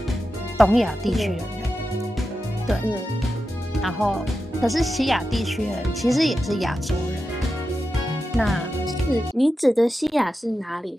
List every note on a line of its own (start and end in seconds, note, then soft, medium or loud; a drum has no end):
0.00 0.33 F3 medium
0.00 0.33 B3 medium
0.00 2.66 D#4 medium
0.00 1.36 G#4 medium
0.07 0.27 F1 medium
0.07 muted clean electric guitar stroke soft
0.07 kick loud
0.07 snare medium
0.07 high conga medium
0.20 muted clean electric guitar stroke soft
0.20 closed hi-hat soft
0.33 0.54 F#1 medium
0.33 1.38 F#3 medium
0.33 1.11 F4 medium
0.33 0.47 G#4 medium
0.33 1.38 A#4 medium
0.33 0.46 A#4 medium
0.33 0.45 D#5 medium
0.33 1.11 F5 loud
0.33 closed hi-hat medium
0.33 high conga medium
0.47 muted clean electric guitar stroke medium
0.47 closed hi-hat soft
0.59 0.79 F#1 loud
0.59 0.73 G#4 medium
0.59 0.72 A#4 medium
0.59 0.72 D#5 medium
0.59 kick loud
0.59 closed hi-hat medium
0.59 muted conga medium
0.73 muted clean electric guitar stroke soft
0.73 closed hi-hat soft
0.86 1.06 F#1 medium
0.86 0.97 G#4 medium
0.86 0.97 A#4 medium
0.86 0.97 D#5 medium
0.86 closed hi-hat medium
1.00 1.11 G#4 soft
1.00 1.10 A#4 medium
1.00 1.10 D#5 medium
1.00 closed hi-hat soft
1.12 1.32 F#2 loud
1.12 kick medium
1.12 snare loud
1.12 high conga medium
1.25 1.38 G#4 medium
1.25 1.39 A#4 medium
1.25 1.38 D#5 medium
1.38 1.68 G#1 medium
1.38 3.46 G#3 medium
1.38 2.11 F#4 loud
1.38 2.69 F#4 medium
1.38 2.69 B4 medium
1.38 2.11 F#5 loud
1.38 muted clean electric guitar stroke soft
1.38 closed hi-hat medium
1.52 muted clean electric guitar stroke soft
1.52 closed hi-hat soft
1.64 muted clean electric guitar stroke soft
1.64 kick loud
1.64 closed hi-hat medium
1.64 muted conga medium
1.77 1.88 G#1 medium
1.77 1.89 F#4 medium
1.77 1.89 B4 medium
1.77 1.89 D#5 medium
1.77 closed hi-hat soft
1.91 2.10 G#2 medium
1.91 2.05 F#4 medium
1.91 2.04 B4 medium
1.91 2.03 D#5 medium
1.91 closed hi-hat medium
1.91 muted conga soft
2.03 muted clean electric guitar stroke medium
2.03 closed hi-hat soft
2.17 2.26 B3 medium
2.17 2.26 B4 medium
2.17 muted clean electric guitar stroke soft
2.17 kick loud
2.17 snare loud
2.17 high conga medium
2.27 2.35 C#4 medium
2.27 2.35 C#5 medium
2.27 2.43 D#5 medium
2.31 2.43 D#4 medium
2.31 2.42 F#4 medium
2.31 2.43 B4 medium
2.31 2.44 D#5 medium
2.43 2.63 A1 medium
2.43 2.53 F4 medium
2.43 2.53 F5 medium
2.43 muted clean electric guitar stroke soft
2.43 closed hi-hat medium
2.43 high conga medium
2.52 2.61 F#4 medium
2.52 2.61 F#5 medium
2.57 muted clean electric guitar stroke medium
2.57 closed hi-hat medium
2.61 2.70 G#4 medium
2.61 2.70 G#5 medium
2.68 2.89 A#1 loud
2.68 3.47 A#3 medium
2.68 2.83 C#4 medium
2.68 3.48 C#4 medium
2.68 2.82 G#4 medium
2.68 3.21 A#4 medium
2.68 2.81 A#4 loud
2.68 3.21 A#5 loud
2.68 kick loud
2.68 closed hi-hat medium
2.68 tambourine medium
2.68 muted conga medium
2.82 muted clean electric guitar stroke soft
2.82 tambourine soft
2.95 3.06 C#4 medium
2.95 3.07 G#4 medium
2.95 3.07 C#5 medium
2.95 closed hi-hat medium
2.95 tambourine medium
3.08 3.19 A#2 medium
3.08 3.20 C#4 soft
3.08 3.20 G#4 medium
3.08 3.19 A#4 medium
3.08 closed hi-hat soft
3.08 tambourine soft
3.22 3.41 A#2 medium
3.22 muted clean electric guitar stroke soft
3.22 kick loud
3.22 snare medium
3.22 tambourine medium
3.22 high conga medium
3.35 3.47 C#4 medium
3.35 3.47 G#4 medium
3.35 3.48 A#4 medium
3.35 closed hi-hat soft
3.47 3.87 F1 medium
3.47 4.52 F3 medium
3.47 4.52 B3 medium
3.47 6.86 D#4 medium
3.47 5.55 G#4 medium
3.47 4.25 G#4 medium
3.47 4.25 G#5 medium
3.47 muted clean electric guitar stroke soft
3.47 closed hi-hat medium
3.47 tambourine medium
3.61 muted clean electric guitar stroke medium
3.61 closed hi-hat soft
3.61 tambourine soft
3.74 3.88 D#4 medium
3.74 3.87 G#4 medium
3.74 3.87 B4 medium
3.74 kick medium
3.74 closed hi-hat medium
3.74 tambourine medium
3.74 muted conga medium
3.74 low conga medium
3.87 muted clean electric guitar stroke medium
3.87 closed hi-hat soft
3.87 tambourine soft
4.00 4.28 G#1 medium
4.00 muted clean electric guitar stroke soft
4.00 closed hi-hat medium
4.00 tambourine soft
4.00 muted conga soft
4.14 4.25 D#4 medium
4.14 4.25 G#4 medium
4.14 4.24 B4 medium
4.14 closed hi-hat soft
4.27 4.47 F1 medium
4.27 muted clean electric guitar stroke soft
4.27 kick medium
4.27 snare loud
4.27 tambourine medium
4.27 high conga medium
4.40 muted clean electric guitar stroke soft
4.40 closed hi-hat soft
4.52 4.72 F#1 medium
4.52 5.57 F#3 medium
4.52 4.67 D#4 medium
4.52 5.30 F#4 medium
4.52 4.66 G#4 medium
4.52 6.87 A#4 medium
4.52 4.65 A#4 medium
4.52 5.30 F#5 loud
4.52 closed hi-hat medium
4.52 tambourine medium
4.52 high conga medium
4.66 muted clean electric guitar stroke soft
4.66 closed hi-hat soft
4.79 4.99 F#1 loud
4.79 4.93 D#4 medium
4.79 4.92 G#4 medium
4.79 4.91 A#4 medium
4.79 kick loud
4.79 closed hi-hat medium
4.79 tambourine medium
4.79 muted conga medium
4.92 muted clean electric guitar stroke soft
5.05 5.25 F#1 loud
5.05 5.16 D#4 medium
5.05 5.17 G#4 medium
5.05 5.17 A#4 medium
5.05 closed hi-hat medium
5.05 tambourine medium
5.18 5.30 D#4 soft
5.18 5.30 G#4 medium
5.18 5.29 A#4 medium
5.18 closed hi-hat soft
5.18 tambourine soft
5.32 5.51 F#2 loud
5.32 muted clean electric guitar stroke soft
5.32 kick loud
5.32 snare medium
5.32 tambourine loud
5.32 high conga medium
5.45 5.57 D#4 medium
5.45 5.58 G#4 medium
5.45 5.57 A#4 medium
5.57 5.87 C#2 medium
5.57 6.88 C#3 medium
5.57 6.88 B3 medium
5.57 6.88 F4 medium
5.57 6.61 F4 medium
5.57 6.61 F5 loud
5.57 muted clean electric guitar stroke soft
5.57 open hi-hat medium
5.57 tambourine medium
5.71 muted clean electric guitar stroke soft
5.71 closed hi-hat soft
5.84 5.98 B3 medium
5.84 5.97 F4 medium
5.84 5.96 A#4 loud
5.84 kick loud
5.84 high tom medium
5.84 tambourine medium
5.84 muted conga medium
5.97 6.07 C#2 medium
5.97 muted clean electric guitar stroke medium
5.97 high tom soft
5.97 tambourine soft
6.10 6.30 C#3 medium
6.10 muted clean electric guitar stroke soft
6.10 mid tom medium
6.10 tambourine medium
6.24 6.35 B3 medium
6.24 6.35 F4 medium
6.24 6.34 A#4 medium
6.24 mid tom medium
6.36 muted clean electric guitar stroke soft
6.36 kick loud
6.36 mid tom medium
6.36 tambourine medium
6.36 high conga medium
6.49 6.62 B3 medium
6.49 6.63 F4 medium
6.49 6.63 A#4 medium
6.49 mid tom medium
6.63 6.82 D2 medium
6.63 muted clean electric guitar stroke soft
6.63 floor tom medium
6.63 tambourine medium
6.63 high conga medium
6.76 muted clean electric guitar stroke soft
6.76 floor tom medium
6.89 7.18 D#2 loud
6.89 9.31 D#3 medium
6.89 9.31 A#3 medium
6.89 9.31 C#4 medium
6.89 9.31 F#4 medium
6.89 7.03 F#4 loud
6.89 7.02 A#4 loud
6.89 7.01 C#5 loud
6.89 9.31 F#5 loud
6.89 kick loud
6.89 crash loud
6.89 tambourine medium
6.89 muted conga medium
7.03 muted clean electric guitar stroke medium
7.03 closed hi-hat soft
7.15 muted clean electric guitar stroke soft
7.15 closed hi-hat medium
7.15 tambourine medium
7.28 7.38 C#2 medium
7.28 7.39 G#3 medium
7.28 7.39 C#4 medium
7.28 7.39 F4 medium
7.28 7.40 F#4 medium
7.28 7.39 G#4 medium
7.28 7.40 A#4 medium
7.28 7.39 D#5 medium
7.28 closed hi-hat soft
7.28 tambourine soft
7.41 7.61 D#2 medium
7.41 7.63 A#3 medium
7.41 7.63 D#4 loud
7.41 7.63 F#4 medium
7.41 7.63 A#4 loud
7.41 muted clean electric guitar stroke soft
7.41 kick loud
7.41 snare loud
7.41 tambourine loud
7.41 high conga medium
7.55 muted clean electric guitar stroke medium
7.55 closed hi-hat soft
7.68 7.87 D#2 medium
7.68 7.81 F#4 medium
7.68 7.81 A#4 medium
7.68 7.80 C#5 loud
7.68 open hi-hat medium
7.68 tambourine medium
7.79 muted clean electric guitar stroke soft
7.79 closed hi-hat soft
7.79 tambourine soft
7.93 8.15 C#4 loud
7.93 8.15 F#4 loud
7.93 8.15 A#4 loud
7.93 8.15 C#5 loud
7.93 muted clean electric guitar stroke soft
7.93 muted picked electric bass stroke soft
7.93 kick loud
7.93 closed hi-hat medium
7.93 tambourine medium
7.93 muted conga medium
7.93 low conga medium
8.06 8.17 D#3 loud
8.06 muted clean electric guitar stroke medium
8.06 closed hi-hat soft
8.06 tambourine soft
8.19 closed hi-hat medium
8.19 tambourine soft
8.19 muted conga soft
8.33 8.44 D#2 medium
8.33 muted clean electric guitar stroke soft
8.33 kick loud
8.33 closed hi-hat medium
8.45 8.57 D#3 loud
8.45 muted clean electric guitar stroke soft
8.45 kick loud
8.45 snare loud
8.45 tambourine loud
8.45 high conga medium
8.59 8.71 F#4 medium
8.59 8.71 A#4 medium
8.59 8.71 C#5 medium
8.59 closed hi-hat soft
8.72 8.83 D#2 loud
8.72 8.86 F#4 medium
8.72 8.86 A#4 medium
8.72 8.85 C#5 loud
8.72 closed hi-hat medium
8.72 tambourine medium
8.72 high conga medium
8.86 8.96 D2 loud
8.86 muted clean electric guitar stroke medium
8.86 closed hi-hat medium
8.99 9.28 D#2 loud
8.99 9.13 F#4 medium
8.99 9.12 A#4 loud
8.99 9.11 C#5 loud
8.99 kick loud
8.99 closed hi-hat medium
8.99 tambourine medium
8.99 muted conga medium
9.13 muted clean electric guitar stroke soft
9.13 closed hi-hat soft
9.25 muted clean electric guitar stroke soft
9.25 closed hi-hat medium
9.25 tambourine medium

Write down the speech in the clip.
东亚地区的人，嗯、对，嗯，然后可是西亚地区的人其实也是亚洲人，那是你指的西亚是哪里？